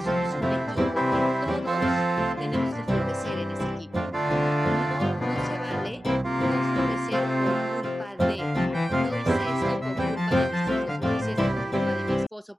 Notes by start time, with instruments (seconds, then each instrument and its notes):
0.05 double bass C2, nylon-string guitar C3 F3 A3 C4 F4, cello F3, bandoneon A3 C4 F4 A4
0.32 cello D3, bandoneon F4
0.41 double bass F2, cello C3, nylon-string guitar C3 F3 A3 C4 F4, bandoneon A3 C4 E4 F4
0.67 cello A#2, bandoneon D4
0.76 double bass E2, cello G2, nylon-string guitar C3 E3 G3 C4 E4, bandoneon E3 G3 C4 E4
0.95 cello C3, bandoneon G3 C4 E4
1.12 double bass E2, nylon-string guitar C3 E3 G3 C4 E4, bandoneon G3 C4 E4
1.46 double bass E2, nylon-string guitar C3 E3 G3 C4 E4, cello E3, bandoneon G3 C4 E4 G4
1.65 cello F3, bandoneon C4 F4 A4
1.81 double bass F2, nylon-string guitar C3 F3 A3 C4 F4, bandoneon A3 C4 F4
2.17 double bass C2, nylon-string guitar C3 F3 A3 C4 F4, bandoneon A3 C4 F4
2.36 cello D3, bandoneon F4
2.52 double bass F2, nylon-string guitar C3 F3 A3 C4 F4, cello C3, bandoneon A3 C4 E4 F4
2.72 cello A#2, bandoneon D4
2.87 double bass C2, cello G2, nylon-string guitar C3 E3 G3 C4 E4, bandoneon E3 G3 C4 E4
3.23 double bass G1, cello G2, nylon-string guitar C3 E3 G3 C4 E4, bandoneon E3 G3 C4 E4
3.58 double bass C2, nylon-string guitar C3 E3 G3 C4 E4, bandoneon G3 C4 E4
3.94 double bass F2, nylon-string guitar D3 A3 C4 F4, bandoneon A3 D4 F4
4.11 cello D3, bandoneon A3 D4 F4
4.28 double bass C2, nylon-string guitar D3 A3 C4 F4, bandoneon A3 D4 F4
4.64 double bass F2, nylon-string guitar D3 A3 C4 F4, bandoneon A3 D4 F4
4.82 double bass F1
4.99 double bass G1, cello G2, nylon-string guitar G3 B3 F4, bandoneon G3 B3 F4
5.03 bandoneon D3 F3 B3
5.17 cello B2, bandoneon F3 B3 D4
5.35 double bass D2, nylon-string guitar G3 B3 F4, bandoneon G3 B3 F4
5.70 double bass G1, nylon-string guitar G3 B3 F4, bandoneon G3 B3 F4
5.87 double bass A#1
6.04 double bass C2, nylon-string guitar C3 E3 A#3 C4 E4, bandoneon A#3 C4 E4
6.22 cello C3, bandoneon A#3 F4
6.40 double bass G1, nylon-string guitar C3 E3 A#3 C4 E4, bandoneon A#3 C4 E4
6.75 double bass C2, nylon-string guitar C3 E3 A#3 C4 E4, bandoneon A#3 C4 E4
7.11 cello C3, nylon-string guitar C3 F3 A3 C4 F4, bandoneon A3 C4 F4
7.46 nylon-string guitar C3 F3 A3 C4 F4, bandoneon A3 C4 F4
7.83 nylon-string guitar C3 F3 A3 C4 F4, bandoneon A3 C4 F4
8.19 double bass F2, nylon-string guitar C3 F3 A3 C4 F4, bandoneon A3 C4 F4
8.38 cello D3, bandoneon F5
8.55 double bass C2, nylon-string guitar C3 F3 A3 C4 F4, cello F3, bandoneon A3 C4 F4 A5
8.74 cello E3, bandoneon G5
8.90 double bass F2, nylon-string guitar C3 F3 A3 C4 F4, cello C3, bandoneon A3 C4 F4 F5
9.11 cello A#2, bandoneon D5
9.26 double bass E2, cello G2, nylon-string guitar C3 E3 G3 C4 E4, bandoneon G3 C4 E4 G4
9.30 bandoneon C5
9.45 cello C3, bandoneon E5
9.60 double bass E2, nylon-string guitar C3 E3 G3 C4 E4, cello C3, bandoneon G3 C4 E4 F5
9.81 cello C3, bandoneon E5
9.97 double bass E2, nylon-string guitar C3 E3 G3 C4 E4, cello E3, bandoneon G3 C4 E4 G5
10.16 cello F3, bandoneon A5
10.31 double bass F2, nylon-string guitar C3 F3 A3 C4 F4, cello C3, bandoneon A3 C4 F4 C5
10.36 bandoneon G5
10.52 cello F3, bandoneon A5
10.66 double bass C2, nylon-string guitar C3 F3 A3 C4 F4, cello C3, bandoneon A3 C4 F4
10.71 bandoneon E5
10.87 cello D3, bandoneon F5
11.02 double bass F2, cello A2, nylon-string guitar C3 F3 A3 C4 F4, bandoneon A3 C4 F4
11.06 bandoneon D5
11.19 double bass A#1, cello A2, bandoneon C5
11.37 double bass C2, cello G2, nylon-string guitar C3 E3 G3 C4 E4, bandoneon G3 C4 E4 G4 C5
11.56 cello A#2, bandoneon D5
11.72 double bass G1, cello G2, nylon-string guitar C3 E3 G3 C4 E4, bandoneon G3 C4 E4 G4 C5
12.07 double bass C2, nylon-string guitar C3 E3 G3 C4 E4, bandoneon G3 C4 E4